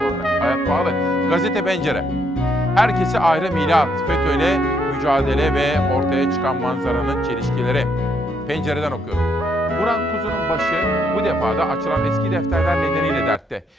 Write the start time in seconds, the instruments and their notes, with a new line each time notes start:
0.07 upright bass F2, nylon-string guitar F3 B3 C#4 G#4
0.24 trumpet D#5
0.39 nylon-string guitar B3 C#4 G#4, trumpet C#5
0.58 trumpet C#5
0.65 nylon-string guitar F#2 C#3 F#3 B3 C#4 F#4, upright bass F#2, trumpet B4
1.21 nylon-string guitar F#3 B3 C#4 F#4
1.78 upright bass C#2, nylon-string guitar F#3 B3 C#4 F#4
2.09 nylon-string guitar F#3 B3 C#4 F#4
2.36 upright bass B1, nylon-string guitar B2 F#3 B3 D#4 F#4, trumpet D#4
2.66 trumpet F#4
2.93 nylon-string guitar F#3 B3 D#4 F#4
3.24 nylon-string guitar B3 D#4 F#4, trumpet C#5
3.51 upright bass F#2, nylon-string guitar F#3 B3 D#4 F#4, trumpet B4
3.67 trumpet A4
3.80 nylon-string guitar B3 D#4 F#4, trumpet B4
4.06 upright bass C#2, nylon-string guitar C#3 E3 C#4 E4 G#4, trumpet G#4
4.37 trumpet F#4
4.62 nylon-string guitar E3 C#4 E4 G#4
4.79 trumpet A4
4.93 trumpet G#4
5.18 upright bass C#2, nylon-string guitar E3 C#4 E4 G#4, trumpet F#4
5.25 trumpet E4
5.35 trumpet F#4
5.73 nylon-string guitar F#2 C#3 F#3 A#3 C#4 F#4, upright bass F#2, trumpet F#4
5.96 trumpet G#4
6.05 trumpet F#4
6.29 nylon-string guitar F#3 A#3 C#4 F#4
6.59 nylon-string guitar F#3 A#3 C#4 F#4, trumpet A#4
6.75 trumpet A#4
6.85 upright bass C#2, nylon-string guitar F#3 A#3 C#4 F#4
7.01 trumpet G#4
7.15 trumpet A#4
7.40 upright bass B1, nylon-string guitar B2 F#3 A3 D#4 F#4, trumpet B4
7.97 nylon-string guitar F#3 A3 D#4 F#4
8.27 nylon-string guitar A3 D#4 F#4
8.53 upright bass F#2, nylon-string guitar F#3 A3 D#4 F#4
8.84 nylon-string guitar A3 D#4 F#4
9.11 upright bass E2, nylon-string guitar E3 B3 E4 G#4, trumpet G#4 B4
9.41 trumpet D#5
9.46 trumpet B4
9.69 nylon-string guitar E3 B3 E4 G#4, trumpet B4 E5
9.98 nylon-string guitar B3 E4 G#4
10.25 upright bass D2, nylon-string guitar E3 B3 E4 G#4, trumpet B4 E5
10.55 nylon-string guitar B3 E4 G#4, trumpet C#5 E5
10.82 upright bass D#2, nylon-string guitar D#3 F#3 A3 C#4 A4, trumpet A4 D#5
11.40 nylon-string guitar F#3 A3 C#4 A4, trumpet A4 C#5
11.83 trumpet A4 C#5
11.96 upright bass A2, nylon-string guitar F#3 A3 C#4 A4
12.26 nylon-string guitar A3 C#4 A4
12.51 upright bass E2, nylon-string guitar E3 C#4 E4 G#4, trumpet G#4
12.56 trumpet C#5
13.09 nylon-string guitar E3 C#4 E4 G#4, trumpet C#5 E5